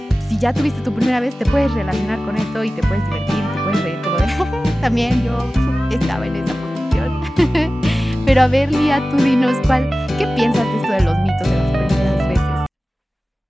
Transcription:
Already playing: B3 B4
0.11 G1 G2, kick, ride
0.55 D3 G3 B3 G4, snare, ride
1.00 D3 G3 B3 G4, snare, ride
1.31 ride
1.45 D2 D3 B4 D5, kick, ride
1.73 A4
1.91 D3 A3 D4 F#4, snare, ride
2.36 D3 A3 D4 F#4, snare, ride
2.67 ride
2.82 G1 G2 B4, kick, ride
3.12 D5
3.27 D3 G3 B3 G4 A4 D5, snare, ride
3.55 B4 D5
3.73 D3 G3 B3 G4 E5, snare, ride
4.03 D5, ride
4.18 D2 D3 G5, kick, ride
4.64 A1 D3 G3 B3 G4, snare, ride
5.10 B1 D3 G3 B3 G4, snare, ride
5.39 B3 G4, ride
5.54 C2 C3 B4 D5, kick, ride
5.76 C5
5.82 E5
6.00 E3 G3 C4 E4, snare, ride
6.46 E3 G3 C4 E4, snare, ride
6.75 C4 E4, ride
6.91 D2 D3 A4 E5, kick, ride
7.18 D5
7.36 B1 B2, snare, ride
7.83 A1 A2, snare, ride
8.12 ride
8.28 G1 G2, kick, crash
8.72 D3 G3 B3 G4 A4 D5, closed hi-hat
9.00 B4
9.18 D3 G3 B3 G4 B4, snare, closed hi-hat
9.48 C5
9.63 D2 D3 D5, kick, closed hi-hat
9.92 E5
10.08 D3 G3 B3 G4 F#5, closed hi-hat
10.39 A5
10.54 D3 G3 B3 G4 B5, snare, closed hi-hat
10.83 B3 G4 A5
10.99 G1 G2 G5, kick, closed hi-hat
11.29 F#5
11.44 B1 D3 G3 B3 G4 E5, closed hi-hat
11.74 D#5
11.89 C2 D3 G3 B3 G4 D5, snare, closed hi-hat
12.20 E5
12.35 D2 D3 B4 D5 F#5, kick, closed hi-hat
12.62 A4

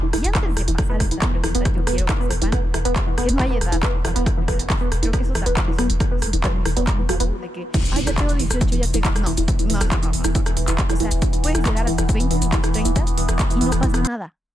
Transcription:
0.03 E3
0.13 E1 E3, cross-stick, open hi-hat
0.24 E1, closed hi-hat
0.35 E3, kick, cross-stick, clap, closed hi-hat
0.46 E3
0.57 E1, cross-stick, open hi-hat
0.68 E1 E3, closed hi-hat
0.78 E3, kick, cross-stick, closed hi-hat
0.90 B3
1.00 E1, kick, cross-stick, open hi-hat
1.11 E1 E3, closed hi-hat
1.22 B3, kick, cross-stick, clap, closed hi-hat
1.44 E1 E3, cross-stick, open hi-hat
1.55 E1 B3, closed hi-hat
1.65 kick, cross-stick, closed hi-hat
1.77 E3
1.87 E1 B3, cross-stick, open hi-hat
1.98 E1, closed hi-hat
2.09 E3, kick, cross-stick, clap, closed hi-hat
2.20 B3
2.31 E1, cross-stick, open hi-hat
2.42 E1 E3, closed hi-hat
2.52 B3, kick, cross-stick, closed hi-hat
2.74 E1 E3, cross-stick, open hi-hat
2.85 E1 B3, closed hi-hat
2.96 kick, cross-stick, clap, closed hi-hat
3.07 E3
3.18 E1 B3, cross-stick, open hi-hat
3.29 E1, closed hi-hat
3.39 E3, kick, cross-stick, clap, closed hi-hat
3.50 B3
3.61 E1, cross-stick, open hi-hat
3.72 E1 E3, closed hi-hat
3.83 B3, kick, cross-stick, clap, closed hi-hat
4.04 E1 E3, cross-stick, open hi-hat
4.16 E1 B3, closed hi-hat
4.26 kick, cross-stick, closed hi-hat
4.37 E3
4.48 E1 B3, kick, cross-stick, open hi-hat
4.59 E1, closed hi-hat
4.70 E3, kick, cross-stick, clap, closed hi-hat
4.81 B3
4.92 E1, cross-stick, open hi-hat
5.03 E1 E3, closed hi-hat
5.13 B3, kick, cross-stick, closed hi-hat
5.35 E1 E3, cross-stick, open hi-hat
5.46 E1 B3, closed hi-hat
5.57 kick, cross-stick, clap, closed hi-hat
5.68 E3
5.79 E1 B3, cross-stick, open hi-hat
5.90 E1, closed hi-hat
6.00 E3, kick, cross-stick, closed hi-hat
6.11 B3
6.22 E1, cross-stick, open hi-hat
6.33 E1 E3, closed hi-hat
6.44 B3, kick, cross-stick, clap, closed hi-hat
6.65 E1 E3, cross-stick, open hi-hat
6.77 E1 B3, closed hi-hat
6.87 kick, cross-stick, clap, closed hi-hat
6.99 E3
7.09 E1 F#3, cross-stick, open hi-hat
7.20 E1 B3, closed hi-hat
7.74 E3 B3, kick, closed hi-hat, crash, impact, shaker
7.85 closed hi-hat, shaker
7.96 E1 E3, open hi-hat
8.07 E1 E3, cross-stick, closed hi-hat, shaker
8.18 kick, clap, closed hi-hat, shaker
8.29 E3, closed hi-hat, shaker
8.39 E1 E3, open hi-hat
8.50 E1, cross-stick, closed hi-hat, shaker
8.61 E3, kick, closed hi-hat, shaker
8.72 E3, closed hi-hat, shaker
8.83 E1, open hi-hat
8.94 E1 E3, closed hi-hat, shaker
9.05 E3, kick, clap, closed hi-hat, shaker
9.16 cross-stick, closed hi-hat, shaker
9.26 E1 E3, open hi-hat
9.37 E1 E3, closed hi-hat, shaker
9.48 kick, closed hi-hat, shaker
9.59 E3, closed hi-hat, shaker
9.70 E1 E3, open hi-hat
9.81 E1, cross-stick, closed hi-hat, shaker
9.92 E3, kick, clap, closed hi-hat, shaker
10.03 E3, closed hi-hat, shaker
10.13 E1, open hi-hat
10.24 E1 E3, cross-stick, closed hi-hat, shaker
10.35 E3, kick, closed hi-hat, shaker
10.46 cross-stick, closed hi-hat, shaker
10.57 E1 E3, open hi-hat
10.68 E1 E3, clap, closed hi-hat, shaker
10.79 kick, clap, closed hi-hat, shaker
10.90 E3, cross-stick, closed hi-hat, shaker
11.00 E1 E3, open hi-hat
11.11 E1, closed hi-hat, shaker
11.22 E3, kick, closed hi-hat, shaker
11.33 E3, closed hi-hat, shaker
11.44 E1, open hi-hat
11.55 E1 E3, cross-stick, closed hi-hat, shaker
11.65 E3, kick, clap, closed hi-hat, shaker
11.77 closed hi-hat, shaker
11.87 E1 E3, open hi-hat
11.98 E1 E3, cross-stick, closed hi-hat, shaker
12.09 kick, closed hi-hat, shaker
12.20 E3, closed hi-hat, shaker
12.31 E1 E3, open hi-hat
12.42 E1, closed hi-hat, shaker
12.52 E3, kick, clap, closed hi-hat, shaker
12.63 E3, cross-stick, closed hi-hat, shaker
12.74 E1, open hi-hat
12.85 E1 E3, closed hi-hat, shaker
12.96 E3, kick, closed hi-hat, shaker
13.07 closed hi-hat, shaker
13.18 E1 E3, open hi-hat
13.29 E1 E3, cross-stick, closed hi-hat, shaker
13.39 kick, clap, closed hi-hat, shaker
13.50 E3, closed hi-hat, shaker
13.61 E1 E3, open hi-hat
13.72 E1, cross-stick, closed hi-hat, shaker
13.83 E3, kick, closed hi-hat, shaker
13.94 E3, cross-stick, closed hi-hat, shaker

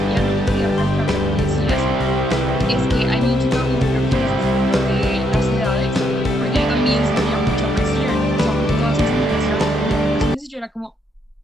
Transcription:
Already playing: G1 G2 D3 G3 B3 D4 G4 B4 D5 G5 A5
0.17 G1 G2 D3 G3, kick, open hi-hat
0.47 G1 B4, kick, open hi-hat
0.78 G1 C6, open hi-hat
1.08 D2 B4, snare, open hi-hat
1.38 A4, kick, open hi-hat
1.68 C2 C3 G3 C4 E4 C5 E5, kick, open hi-hat
1.73 G4
2.00 C2, open hi-hat
2.30 C2 B4, snare, open hi-hat
2.60 A1 C3 G3 C4, kick, open hi-hat
2.90 C2 B4, kick, open hi-hat
3.21 C2 C5, open hi-hat
3.51 C2 B4, snare, open hi-hat
3.81 C2 A4, kick, open hi-hat
4.11 G1 C3 G3 C4 E4 C5, kick, open hi-hat
4.16 G4
4.42 C2, open hi-hat
4.73 C2 B4, snare, open hi-hat
5.02 C2 C3 G3 C4, kick, open hi-hat
5.33 C2 B4, kick, open hi-hat
5.64 C2 C5, open hi-hat
5.95 C3 B4, snare, open hi-hat
6.25 A4, kick, open hi-hat
6.55 D2 D3 G3 A3 D4 G4 A4 D5 A5 D6, kick, open hi-hat
6.86 D2, open hi-hat
7.02 snare
7.16 D2 A4, snare, open hi-hat
7.46 C2 D3 A3 D4, kick, open hi-hat
7.77 D2 A4, kick, open hi-hat
8.08 D2 C5, open hi-hat
8.38 D2 B4, snare, open hi-hat
8.69 D2 A4, kick, open hi-hat
8.98 A1 D3 G3 A3 D4 A4 D5, kick, open hi-hat
9.29 D2, open hi-hat
9.60 D2 A4, snare, open hi-hat
9.88 D2 A3 D4, kick, open hi-hat
9.92 D3
10.21 D2 A4, kick, open hi-hat

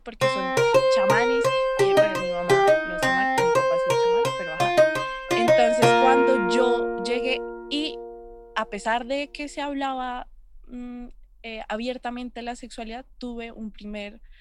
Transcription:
0.21 C4
0.57 A#4
0.74 C5
1.10 A#4
1.44 C5
1.79 G4
1.97 D#4
2.15 C5
2.50 G4
2.67 D#4
3.03 C4
3.38 A#4
3.55 C5
3.90 A#4
4.25 C5
4.60 F4
4.77 D#4
4.95 C5
5.31 F4
5.48 D#4
5.82 A#3 F4 A#4

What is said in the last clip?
porque son chamanes. Y, bueno, mi mamá no es chamán, mi papá sí es chamán, pero ajá. Entonces, cuando yo llegué y a pesar de que se hablaba mm, eh, abiertamente la sexualidad, tuve un primer